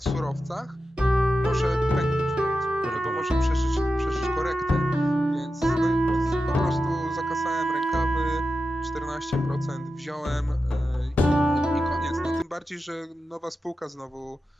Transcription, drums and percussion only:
0.06 frame drum medium
0.06 darbuka dum medium
0.99 darbuka tek medium
0.99 frame drum medium
1.44 darbuka tek medium
1.44 frame drum medium
1.91 frame drum medium
1.91 darbuka dum medium
2.84 darbuka ka soft
3.07 darbuka ka soft
3.30 darbuka tek medium
3.30 frame drum medium
4.69 darbuka dum medium
4.69 frame drum medium
5.62 darbuka tek medium
5.62 frame drum medium
6.08 darbuka tek medium
6.08 frame drum medium
6.54 darbuka dum medium
6.54 frame drum medium
7.47 darbuka ka soft
7.70 darbuka ka soft
7.93 darbuka tek medium
7.93 frame drum soft
8.16 darbuka ka soft
8.87 darbuka ka soft
9.33 frame drum medium
9.33 darbuka dum medium
9.79 darbuka ka soft
10.25 darbuka tek soft
10.25 frame drum medium
10.48 darbuka ka medium
10.71 darbuka tek medium
10.71 frame drum medium
10.94 darbuka ka medium
11.17 riq medium
11.17 darbuka dum medium
11.17 frame drum medium
12.34 riq soft

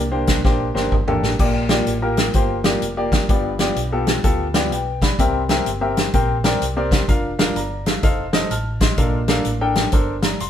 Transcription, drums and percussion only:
0.27 kick medium
0.27 snare loud
0.27 closed hi-hat medium
0.45 kick loud
0.45 snare medium
0.76 snare medium
0.92 kick medium
0.92 mid tom medium
1.08 floor tom medium
1.23 snare medium
1.39 kick loud
1.39 crash medium
1.69 snare loud
1.69 closed hi-hat medium
1.87 closed hi-hat medium
2.17 snare medium
2.17 closed hi-hat medium
2.34 kick loud
2.34 closed hi-hat medium
2.64 snare loud
2.64 closed hi-hat medium
2.82 closed hi-hat medium
3.12 kick medium
3.12 snare loud
3.12 closed hi-hat medium
3.29 kick loud
3.29 closed hi-hat medium
3.59 snare loud
3.59 closed hi-hat medium
3.76 closed hi-hat medium
4.07 snare loud
4.07 closed hi-hat medium
4.24 kick loud
4.24 closed hi-hat medium
4.54 snare loud
4.54 closed hi-hat medium
4.72 closed hi-hat medium
5.02 kick medium
5.02 snare loud
5.02 closed hi-hat medium
5.19 kick loud
5.19 closed hi-hat medium
5.49 snare medium
5.49 closed hi-hat medium
5.66 closed hi-hat medium
5.97 snare loud
5.97 closed hi-hat medium
6.14 kick loud
6.14 closed hi-hat medium
6.44 snare loud
6.44 closed hi-hat medium
6.62 closed hi-hat medium
6.91 kick medium
6.91 snare loud
6.91 closed hi-hat medium
7.09 kick loud
7.09 closed hi-hat medium
7.39 snare loud
7.39 closed hi-hat medium
7.56 closed hi-hat medium
7.86 snare loud
7.86 closed hi-hat medium
8.03 kick loud
8.03 closed hi-hat medium
8.33 snare loud
8.33 closed hi-hat medium
8.51 closed hi-hat medium
8.81 kick medium
8.81 snare loud
8.81 closed hi-hat medium
8.98 kick loud
8.98 closed hi-hat medium
9.28 snare loud
9.28 closed hi-hat medium
9.45 closed hi-hat medium
9.75 snare loud
9.75 closed hi-hat medium
9.92 kick loud
9.92 closed hi-hat medium
10.23 snare loud
10.23 closed hi-hat medium
10.40 closed hi-hat medium

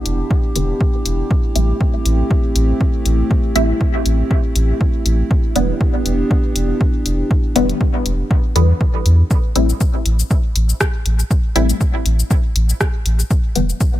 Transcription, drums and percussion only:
0.06 closed hi-hat medium
0.31 kick loud
0.56 closed hi-hat medium
0.81 kick loud
1.06 closed hi-hat medium
1.31 kick loud
1.56 closed hi-hat medium
1.81 kick loud
2.06 closed hi-hat medium
2.31 kick loud
2.56 closed hi-hat medium
2.81 kick loud
3.06 closed hi-hat medium
3.31 kick loud
3.56 closed hi-hat medium
3.81 kick loud
4.06 closed hi-hat medium
4.31 kick loud
4.56 closed hi-hat medium
4.81 kick loud
5.06 closed hi-hat medium
5.31 kick loud
5.56 closed hi-hat medium
5.81 kick loud
6.06 closed hi-hat medium
6.31 kick loud
6.56 closed hi-hat medium
6.81 kick loud
7.06 closed hi-hat medium
7.31 kick loud
7.56 closed hi-hat medium
7.69 closed hi-hat soft
7.81 kick loud
8.06 closed hi-hat medium
8.31 kick loud
8.56 closed hi-hat medium
8.81 kick loud
9.06 closed hi-hat medium
9.31 kick loud
9.31 shaker soft
9.56 closed hi-hat medium
9.69 shaker medium
9.81 kick loud
9.81 shaker soft
10.06 closed hi-hat medium
10.19 shaker medium
10.31 kick loud
10.31 shaker soft
10.56 closed hi-hat medium
10.69 shaker medium
10.81 kick loud
10.81 cross-stick loud
10.81 shaker soft
11.06 closed hi-hat medium
11.19 shaker medium
11.31 kick loud
11.31 shaker soft
11.56 closed hi-hat medium
11.69 closed hi-hat soft
11.69 shaker medium
11.81 kick loud
11.81 shaker soft
12.06 closed hi-hat medium
12.19 shaker medium
12.31 kick loud
12.31 shaker soft
12.56 closed hi-hat medium
12.69 shaker medium
12.81 kick loud
12.81 cross-stick medium
12.81 shaker soft
13.06 closed hi-hat medium
13.19 shaker soft
13.31 kick loud
13.31 shaker soft
13.56 closed hi-hat medium
13.69 shaker medium
13.81 kick loud
13.81 shaker soft

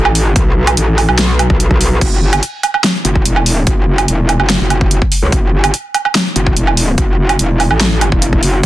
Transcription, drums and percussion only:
0.05 low woodblock medium
0.15 open hi-hat medium
0.36 kick loud
0.36 closed hi-hat medium
0.67 closed hi-hat medium
0.67 low woodblock medium
0.77 closed hi-hat medium
0.98 open hi-hat medium
0.98 low woodblock medium
1.09 low woodblock medium
1.19 snare loud
1.19 closed hi-hat medium
1.39 closed hi-hat medium
1.39 low woodblock medium
1.50 kick medium
1.60 closed hi-hat medium
1.71 kick medium
1.81 open hi-hat loud
2.01 kick loud
2.01 closed hi-hat medium
2.01 crash medium
2.33 closed hi-hat medium
2.33 low woodblock medium
2.43 closed hi-hat medium
2.63 closed hi-hat medium
2.63 low woodblock medium
2.74 low woodblock medium
2.84 snare loud
2.84 closed hi-hat medium
3.05 closed hi-hat medium
3.16 kick medium
3.25 closed hi-hat medium
3.36 low woodblock medium
3.46 open hi-hat loud
3.67 kick loud
3.67 closed hi-hat medium
3.98 closed hi-hat medium
3.98 low woodblock medium
4.08 closed hi-hat medium
4.29 closed hi-hat medium
4.29 low woodblock soft
4.40 low woodblock medium
4.50 snare loud
4.50 closed hi-hat medium
4.70 closed hi-hat medium
4.70 low woodblock medium
4.81 kick medium
4.91 closed hi-hat medium
5.02 kick medium
5.12 open hi-hat medium
5.32 kick loud
5.32 closed hi-hat medium
5.64 closed hi-hat medium
5.64 low woodblock medium
5.74 closed hi-hat medium
5.94 closed hi-hat medium
5.94 low woodblock medium
6.05 low woodblock soft
6.15 snare loud
6.15 closed hi-hat medium
6.36 closed hi-hat medium
6.47 kick medium
6.57 closed hi-hat medium
6.67 low woodblock medium
6.77 open hi-hat medium
6.98 kick loud
6.98 closed hi-hat medium
7.29 closed hi-hat medium
7.29 low woodblock medium
7.39 closed hi-hat medium
7.60 open hi-hat medium
7.60 low woodblock medium
7.71 low woodblock medium
7.81 snare loud
7.81 closed hi-hat medium
8.01 closed hi-hat medium
8.01 low woodblock medium
8.12 kick medium
8.22 closed hi-hat medium
8.33 kick medium
8.43 open hi-hat medium

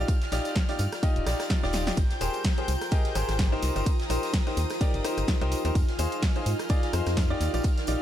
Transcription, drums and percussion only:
0.08 kick loud
0.08 closed hi-hat medium
0.08 tambourine soft
0.22 snare medium
0.22 closed hi-hat soft
0.32 snare loud
0.32 open hi-hat medium
0.32 open hi-hat loud
0.32 tambourine medium
0.45 snare soft
0.45 closed hi-hat medium
0.45 tambourine medium
0.56 kick loud
0.56 snare loud
0.56 closed hi-hat medium
0.56 tambourine soft
0.69 snare medium
0.69 open hi-hat medium
0.79 closed hi-hat medium
0.79 open hi-hat loud
0.79 tambourine loud
0.92 cross-stick medium
0.92 snare soft
0.92 closed hi-hat medium
0.92 tambourine medium
1.03 kick loud
1.03 snare soft
1.03 closed hi-hat medium
1.03 tambourine soft
1.16 closed hi-hat soft
1.26 cross-stick medium
1.26 snare loud
1.26 open hi-hat medium
1.26 open hi-hat loud
1.26 tambourine medium
1.39 cross-stick medium
1.39 snare loud
1.39 closed hi-hat medium
1.39 open hi-hat medium
1.39 tambourine medium
1.50 kick loud
1.50 snare loud
1.50 closed hi-hat medium
1.50 tambourine soft
1.63 snare loud
1.63 open hi-hat medium
1.73 snare loud
1.73 snare medium
1.73 open hi-hat loud
1.73 open hi-hat medium
1.73 tambourine medium
1.87 snare loud
1.87 closed hi-hat medium
1.87 open hi-hat medium
1.87 tambourine medium
1.97 kick loud
1.97 closed hi-hat medium
1.97 ride medium
1.97 tambourine soft
2.10 snare medium
2.10 closed hi-hat soft
2.21 closed hi-hat medium
2.21 open hi-hat loud
2.21 tambourine medium
2.33 closed hi-hat medium
2.33 tambourine soft
2.44 kick loud
2.44 snare loud
2.44 closed hi-hat medium
2.44 open hi-hat medium
2.44 ride medium
2.44 tambourine soft
2.58 closed hi-hat soft
2.68 closed hi-hat medium
2.68 open hi-hat loud
2.68 tambourine medium
2.81 cross-stick medium
2.81 snare soft
2.81 closed hi-hat medium
2.81 tambourine medium
2.91 kick loud
2.91 closed hi-hat medium
2.91 ride medium
2.91 tambourine soft
3.05 snare soft
3.05 closed hi-hat soft
3.15 cross-stick medium
3.15 closed hi-hat medium
3.15 open hi-hat loud
3.15 tambourine medium
3.29 cross-stick medium
3.29 snare medium
3.29 closed hi-hat medium
3.29 tambourine medium
3.39 kick loud
3.39 snare loud
3.39 closed hi-hat medium
3.39 ride medium
3.39 tambourine soft
3.62 snare soft
3.62 closed hi-hat medium
3.62 open hi-hat loud
3.62 tambourine medium
3.76 closed hi-hat medium
3.76 tambourine medium
3.86 kick loud
3.86 closed hi-hat medium
3.86 ride medium
3.86 tambourine soft
4.00 snare medium
4.00 closed hi-hat soft
4.10 closed hi-hat medium
4.10 open hi-hat loud
4.10 tambourine medium
4.23 snare soft
4.23 closed hi-hat medium
4.23 tambourine medium
4.33 kick loud
4.33 snare loud
4.33 closed hi-hat medium
4.33 ride medium
4.33 tambourine soft
4.47 snare medium
4.47 closed hi-hat soft
4.57 closed hi-hat medium
4.57 open hi-hat loud
4.57 tambourine loud
4.70 cross-stick medium
4.70 snare medium
4.70 closed hi-hat medium
4.70 tambourine medium
4.81 kick loud
4.81 snare soft
4.81 closed hi-hat medium
4.81 ride medium
4.81 tambourine soft
4.94 closed hi-hat soft
5.04 cross-stick medium
5.04 snare soft
5.04 closed hi-hat medium
5.04 open hi-hat loud
5.04 tambourine medium
5.17 cross-stick medium
5.17 closed hi-hat medium
5.17 tambourine medium
5.27 kick loud
5.27 snare loud
5.27 closed hi-hat medium
5.27 ride medium
5.27 tambourine soft
5.41 closed hi-hat soft
5.52 closed hi-hat medium
5.52 open hi-hat loud
5.52 tambourine medium
5.65 closed hi-hat medium
5.65 tambourine medium
5.75 kick loud
5.75 closed hi-hat medium
5.75 ride medium
5.75 tambourine soft
5.89 snare soft
5.89 closed hi-hat soft
5.98 closed hi-hat medium
5.98 open hi-hat loud
5.98 tambourine loud
6.12 closed hi-hat medium
6.12 tambourine medium
6.22 kick loud
6.22 snare loud
6.22 closed hi-hat medium
6.22 open hi-hat medium
6.22 ride medium
6.22 tambourine soft
6.36 closed hi-hat soft
6.46 closed hi-hat medium
6.46 open hi-hat loud
6.46 tambourine loud
6.59 cross-stick medium
6.59 snare soft
6.59 closed hi-hat soft
6.59 tambourine medium
6.69 kick loud
6.69 closed hi-hat medium
6.69 ride medium
6.69 tambourine soft
6.83 snare soft
6.83 closed hi-hat soft
6.93 cross-stick medium
6.93 closed hi-hat medium
6.93 open hi-hat loud
6.93 tambourine loud
7.06 cross-stick medium
7.06 snare medium
7.06 closed hi-hat medium
7.06 tambourine medium
7.17 kick loud
7.17 snare loud
7.17 closed hi-hat medium
7.17 ride medium
7.17 tambourine soft
7.41 snare soft
7.41 closed hi-hat medium
7.41 open hi-hat loud
7.41 tambourine medium
7.54 closed hi-hat medium
7.54 tambourine medium
7.63 kick loud
7.63 closed hi-hat medium
7.63 ride medium
7.63 tambourine soft
7.78 snare medium
7.78 closed hi-hat soft
7.87 closed hi-hat medium
7.87 open hi-hat loud
7.87 tambourine loud

